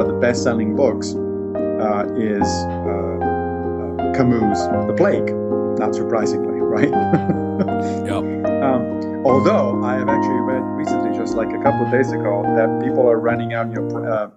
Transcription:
0.00 0.33 G2 soft
0.00 1.58 A#4 medium
0.37 0.70 D#4 soft
0.37 0.71 G4 soft
0.73 1.11 A#3 soft
0.73 1.11 D#4 soft
0.73 1.11 G4 soft
1.15 1.55 D#4 soft
1.15 1.55 G4 soft
1.55 1.99 A#3 soft
1.55 2.44 D#5 medium
1.59 1.99 D#4 soft
1.59 1.99 G4 soft
2.03 2.42 D#4 soft
2.03 2.42 G4 soft
2.40 2.81 F2 soft
2.40 3.23 G#5 medium
2.85 3.21 F4 soft
2.85 3.21 G#4 soft
3.21 3.60 C4 soft
3.21 3.60 F4 soft
3.21 4.01 G5 medium
3.26 3.61 G#4 soft
3.65 3.99 F4 soft
3.65 3.99 G#4 soft
3.99 4.36 C4 soft
3.99 4.41 F5 medium
4.03 4.37 F4 soft
4.03 4.37 G#4 soft
4.40 4.73 F4 soft
4.40 4.74 G#4 soft
4.40 4.51 G5 medium
4.52 4.60 F5 medium
4.60 4.68 D#5 soft
4.70 5.09 G#2 soft
4.70 4.77 F5 soft
4.74 6.21 C5 medium
5.13 5.46 F4 soft
5.13 5.46 G#4 soft
5.51 5.83 C4 soft
5.51 5.83 F4 soft
5.51 5.83 G#4 soft
5.86 6.19 F4 soft
5.86 6.19 G#4 soft
6.22 6.55 C4 soft
6.22 6.56 F4 soft
6.22 6.56 G#4 soft
6.61 6.94 F4 soft
6.61 6.94 G#4 soft
6.93 7.32 G2 soft
6.93 7.70 G5 medium
7.34 7.68 D#4 soft
7.34 7.68 A#4 soft
7.68 8.06 A#3 soft
7.68 8.06 D#4 soft
7.68 8.06 A#4 soft
7.68 8.48 F5 medium
8.10 8.46 D#4 soft
8.10 8.46 A#4 soft
8.44 8.87 A#3 soft
8.44 8.87 D#4 soft
8.44 8.87 A#4 soft
8.44 9.31 D#5 medium
8.91 9.30 D#4 soft
8.91 9.30 A#4 soft
9.29 9.71 G#2 medium
9.29 10.09 C6 medium
9.72 10.07 D#4 soft
9.72 10.07 F4 soft
10.08 10.46 C4 soft
10.08 10.46 D#4 soft
10.08 10.47 F4 soft
10.08 10.87 A#5 medium
10.52 10.86 D#4 soft
10.52 10.86 F4 soft
10.87 11.25 C4 soft
10.87 11.25 F4 soft
10.87 11.66 F5 medium
10.91 11.25 D#4 soft
11.30 11.65 D#4 soft
11.30 11.65 F4 soft
11.65 12.04 A#2 medium
11.65 12.46 G#5 medium
12.08 12.43 D#4 soft
12.08 12.43 A#4 soft
12.44 12.84 A#3 soft
12.44 12.84 D#4 soft
12.44 12.84 A#4 soft
12.44 13.29 G5 medium
12.89 13.27 D#4 soft
12.89 13.27 A#4 soft
13.28 13.74 A#2 soft
13.28 14.17 F5 medium
13.76 14.17 D4 soft
13.76 14.17 A#4 soft

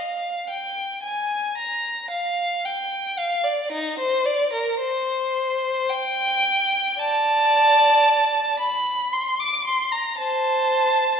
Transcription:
0.00 0.50 F5 medium
0.49 1.03 G5 medium
1.03 1.56 G#5 medium
1.58 2.10 A#5 medium
2.10 2.64 F5 medium
2.66 3.19 G5 medium
3.18 3.45 F5 medium
3.44 3.72 D5 medium
3.72 3.98 D#4 medium
3.99 4.26 C5 medium
4.25 4.53 D5 medium
4.53 4.79 A#4 medium
4.80 5.88 C5 medium
5.90 6.99 G5 medium
6.99 8.56 D5 medium
6.99 8.60 A5 loud
8.60 9.12 B5 medium
9.13 9.40 C6 medium
9.40 9.66 D6 medium
9.67 9.93 C6 medium
9.92 10.19 A#5 medium
10.19 11.19 C5 medium
10.19 11.19 A5 medium

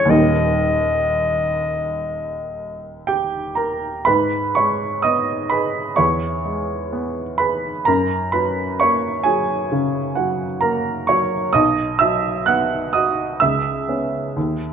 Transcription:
0.00 0.12 E2 medium
0.00 0.12 E3 medium
0.00 0.12 G#3 medium
0.00 0.13 C#4 medium
0.00 0.12 C#5 loud
0.05 4.01 D#2 medium
0.05 4.02 G3 soft
0.05 4.02 A#3 soft
0.05 4.03 D#4 soft
0.09 4.03 D#1 medium
0.09 3.09 D#5 medium
3.07 3.54 G4 medium
3.07 3.57 G5 medium
3.55 4.03 A#4 medium
3.55 4.06 A#5 medium
4.05 5.94 G#2 medium
4.05 4.53 B4 medium
4.05 4.55 B5 medium
4.55 5.33 G#3 soft
4.55 5.01 C#5 medium
4.55 5.04 C#6 medium
5.02 5.79 B3 soft
5.02 5.48 D#5 medium
5.02 5.50 D#6 medium
5.50 5.98 G#4 soft
5.50 5.94 B4 soft
5.50 5.97 B5 medium
5.96 7.83 E2 medium
5.96 7.36 C#5 medium
5.96 7.39 C#6 medium
6.45 7.21 G#3 soft
6.93 7.69 B3 soft
7.38 7.87 G#4 soft
7.38 7.83 B4 medium
7.38 7.86 B5 medium
7.85 9.68 F#2 medium
7.85 8.30 A#4 medium
7.85 8.32 A#5 medium
8.32 9.08 F#3 soft
8.32 8.76 B4 medium
8.32 8.79 B5 medium
8.80 9.54 A#3 soft
8.80 9.23 C#5 medium
8.80 9.26 C#6 medium
9.24 9.99 F#3 soft
9.24 10.13 G#4 medium
9.24 10.16 G#5 medium
9.72 10.45 C#3 soft
10.15 10.90 F#3 soft
10.15 10.59 F#4 soft
10.15 10.62 F#5 medium
10.61 11.36 A#3 soft
10.61 11.05 A#4 medium
10.61 11.08 A#5 medium
11.07 11.55 F#3 soft
11.07 11.51 C#5 medium
11.07 11.54 C#6 medium
11.53 13.37 B1 medium
11.53 11.96 D#5 medium
11.53 11.99 D#6 medium
11.99 12.75 F#3 soft
11.99 12.43 E5 medium
11.99 12.45 E6 medium
12.46 13.23 B3 soft
12.46 12.91 F#5 medium
12.46 12.93 F#6 medium
12.93 13.42 F#4 soft
12.93 13.38 D#5 medium
12.93 13.40 D#6 medium
13.40 14.34 C#2 soft
13.40 14.72 E5 medium
13.40 14.72 E6 medium
13.89 14.32 B3 soft
13.89 14.33 C#4 soft
14.36 14.72 D#2 soft

